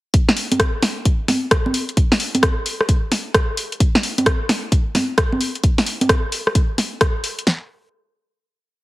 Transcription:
0.14 kick, closed hi-hat
0.29 snare
0.37 open hi-hat
0.52 closed hi-hat, high conga
0.60 kick, cross-stick, closed hi-hat
0.82 snare, open hi-hat
1.05 kick, closed hi-hat
1.28 snare, open hi-hat, high conga
1.51 kick, cross-stick, closed hi-hat
1.66 high conga
1.74 open hi-hat
1.89 closed hi-hat
1.97 kick, closed hi-hat
2.12 snare, open hi-hat
2.20 open hi-hat
2.35 closed hi-hat, high conga
2.43 kick, cross-stick, closed hi-hat
2.66 open hi-hat
2.81 cross-stick
2.89 kick, closed hi-hat
3.12 snare, open hi-hat
3.34 kick, cross-stick, closed hi-hat
3.57 open hi-hat
3.72 closed hi-hat
3.80 kick, closed hi-hat
3.95 snare
4.03 open hi-hat
4.18 closed hi-hat, high conga
4.26 kick, cross-stick, closed hi-hat
4.49 snare, open hi-hat
4.72 kick, closed hi-hat
4.95 snare, open hi-hat, high conga
5.18 kick, cross-stick, closed hi-hat
5.32 high conga
5.41 open hi-hat
5.55 closed hi-hat
5.64 kick, closed hi-hat
5.78 snare, open hi-hat
5.86 open hi-hat
6.01 closed hi-hat, high conga
6.09 kick, cross-stick, closed hi-hat
6.32 open hi-hat
6.47 cross-stick
6.55 kick, closed hi-hat
6.78 snare, open hi-hat
7.01 kick, cross-stick, closed hi-hat
7.24 open hi-hat
7.39 closed hi-hat
7.47 snare

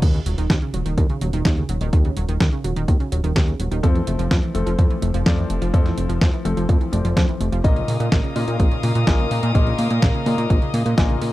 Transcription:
0.02 D#2 D#3, kick, closed hi-hat, crash
0.14 C#3, closed hi-hat
0.26 D#1 F#3, closed hi-hat
0.38 D#1 D#3, closed hi-hat
0.50 D#2 D#3, kick, snare, closed hi-hat
0.62 C#3, closed hi-hat
0.73 D#1 F#3, closed hi-hat
0.85 D#1 D#3, closed hi-hat
0.98 D#2 D#3, kick, closed hi-hat
1.10 C#3, closed hi-hat
1.21 D#1 F#3, closed hi-hat
1.33 D#1 D#3, closed hi-hat
1.45 D#2 D#3, kick, snare, closed hi-hat
1.57 C#3, closed hi-hat
1.69 D#1 F#3, closed hi-hat
1.81 D#1 D#3, closed hi-hat
1.93 D#2 D#3, kick, closed hi-hat
2.05 C#3, closed hi-hat
2.17 D#1 F#3, closed hi-hat
2.29 D#1 D#3, closed hi-hat
2.40 D#2 D#3, kick, snare, closed hi-hat
2.52 C#3, closed hi-hat
2.64 D#1 F#3, closed hi-hat
2.76 D#1 D#3, closed hi-hat
2.88 D#2 D#3, kick, closed hi-hat
3.00 C#3, closed hi-hat
3.12 D#1 F#3, closed hi-hat
3.24 D#1 D#3, closed hi-hat
3.36 D#2 D#3, kick, snare, closed hi-hat
3.48 C#3, closed hi-hat
3.59 D#1 F#3, closed hi-hat
3.71 D#1 D#3, closed hi-hat
3.83 F2 F3 A3 C4 A4, kick, closed hi-hat
3.95 E3, closed hi-hat
4.07 F1 A3, closed hi-hat
4.19 F1 F3, closed hi-hat
4.31 F2 F3, kick, snare, closed hi-hat
4.43 E3, closed hi-hat
4.55 F1 F3 A3 C4 A4, closed hi-hat
4.66 F1 F3, closed hi-hat
4.78 F2 F3, kick, closed hi-hat
4.90 E3, closed hi-hat
5.02 F1 A3, closed hi-hat
5.14 F1 F3, closed hi-hat
5.26 F2 F3 A3 C4 D5, kick, snare, closed hi-hat
5.38 E3, closed hi-hat
5.50 F1 A3, closed hi-hat
5.62 F1 F3, closed hi-hat
5.74 F2 F3 A3 C4 A4, kick, closed hi-hat
5.85 E3, snare, closed hi-hat
5.98 F1 A3, closed hi-hat
6.09 F1 F3, closed hi-hat
6.21 F2 F3, kick, snare, closed hi-hat
6.33 E3, closed hi-hat
6.45 F1 F3 A3 C4 A4, closed hi-hat
6.57 F1 F3, closed hi-hat
6.69 F2 F3, kick, closed hi-hat
6.81 E3, closed hi-hat
6.92 F1 F3 A3 C4 D5, closed hi-hat
7.05 F1 F3, closed hi-hat
7.17 F2 F3, kick, snare, closed hi-hat
7.28 E3, closed hi-hat
7.40 F1 A3, closed hi-hat
7.52 F1 F3, closed hi-hat
7.64 A#1 A#2 A#3 D#4 F4 A#4 D#5 F5 D#6, kick, closed hi-hat
7.76 C#3, closed hi-hat
7.88 A#2 C#3, open hi-hat
8.00 A#2, closed hi-hat
8.12 A#1 A#2, kick, snare, closed hi-hat
8.24 C#3, closed hi-hat
8.36 A#2 C#3 A#3 D#4 F4 D#5, open hi-hat
8.48 A#2, closed hi-hat
8.60 A#1 A#2, kick, closed hi-hat
8.71 C#3, closed hi-hat
8.83 A#2 C#3, open hi-hat
8.95 A#2, closed hi-hat
9.07 A#1 A#2 A#3 D#4 F4 G#5, kick, snare, closed hi-hat
9.19 C#3, closed hi-hat
9.31 A#2 C#3, open hi-hat
9.43 A#2, closed hi-hat
9.55 A#1 A#2 A#3 D#4 F4 D#5, kick, closed hi-hat
9.67 C#3, closed hi-hat
9.79 A#2 C#3, open hi-hat
9.90 A#2, closed hi-hat
10.02 A#1 A#2, kick, snare, closed hi-hat
10.14 C#3, closed hi-hat
10.26 A#2 C#3 A#3 D#4 F4 D#5, open hi-hat
10.38 A#2, closed hi-hat
10.50 A#1 A#2, kick, closed hi-hat
10.62 C#3, closed hi-hat
10.74 A#2 C#3, open hi-hat
10.86 A#2, closed hi-hat
10.97 A#1 A#2 A#3 D#4 F4 G#5, kick, snare, closed hi-hat
11.10 C#3, closed hi-hat
11.22 A#2 C#3, open hi-hat

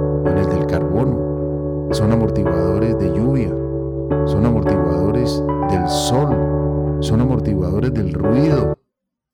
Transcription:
Already playing: D2 D3 D4 F#4 A4 B4 C#5
0.25 D4 F#4 A4 C#5
1.90 C#2 C#3 E4 G4 A4 C#5
2.45 E4 G4 A4 C#5
4.11 D2 D3 D4 F#4 A4 C#5
4.66 D4 F#4 A4 C#5
5.49 B5
5.62 G5
5.76 F#5
5.90 D5
6.31 D2 D3 D4 F#4 A4 C#5
8.23 D4 F#4 A4 C#5
8.51 D2 D3 E4 F#4 A4 D5

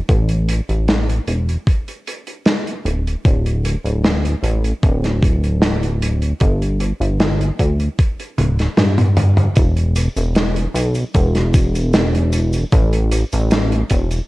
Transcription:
0.09 A1, kick, closed hi-hat
0.29 closed hi-hat
0.49 closed hi-hat
0.69 A1, closed hi-hat
0.88 snare, closed hi-hat
1.09 closed hi-hat
1.27 E1, closed hi-hat
1.49 closed hi-hat
1.67 kick, closed hi-hat
1.88 closed hi-hat
2.07 closed hi-hat
2.27 closed hi-hat
2.46 snare, closed hi-hat
2.67 closed hi-hat
2.85 D1, closed hi-hat
3.07 closed hi-hat
3.25 D1, kick, closed hi-hat
3.46 closed hi-hat
3.65 closed hi-hat
3.84 D1, closed hi-hat
4.04 snare, closed hi-hat
4.25 closed hi-hat
4.43 A1, closed hi-hat
4.64 closed hi-hat
4.83 D1, kick, closed hi-hat
5.04 snare, closed hi-hat
5.23 kick, closed hi-hat
5.44 closed hi-hat
5.62 snare, closed hi-hat
5.83 closed hi-hat
6.02 closed hi-hat
6.22 closed hi-hat
6.40 G1, kick, closed hi-hat
6.62 closed hi-hat
6.80 closed hi-hat
7.00 G1, closed hi-hat
7.20 snare, closed hi-hat
7.41 closed hi-hat
7.59 D2, kick, closed hi-hat
7.80 closed hi-hat
7.99 kick, closed hi-hat
8.20 closed hi-hat
8.38 D1, closed hi-hat, high tom
8.59 snare, closed hi-hat
8.77 G2, snare, closed hi-hat, mid tom
8.98 closed hi-hat, mid tom
9.17 closed hi-hat, mid tom
9.37 closed hi-hat, mid tom
9.56 E1, kick, closed hi-hat, cabasa
9.77 closed hi-hat
9.96 closed hi-hat, cabasa
10.17 E1, closed hi-hat, cabasa
10.35 snare, closed hi-hat, cabasa
10.56 closed hi-hat
10.74 B1, closed hi-hat, cabasa
10.95 closed hi-hat, cabasa
11.14 E1, kick, closed hi-hat, cabasa
11.35 snare, closed hi-hat
11.54 kick, closed hi-hat, cabasa
11.75 closed hi-hat, cabasa
11.93 snare, closed hi-hat, cabasa
12.15 closed hi-hat
12.33 closed hi-hat, cabasa
12.53 closed hi-hat, cabasa
12.72 A1, kick, closed hi-hat, cabasa
12.93 closed hi-hat
13.11 closed hi-hat, cabasa
13.33 A1, closed hi-hat, cabasa
13.51 snare, closed hi-hat, cabasa
13.72 closed hi-hat
13.90 E1, kick, closed hi-hat, cabasa
14.11 closed hi-hat, cabasa

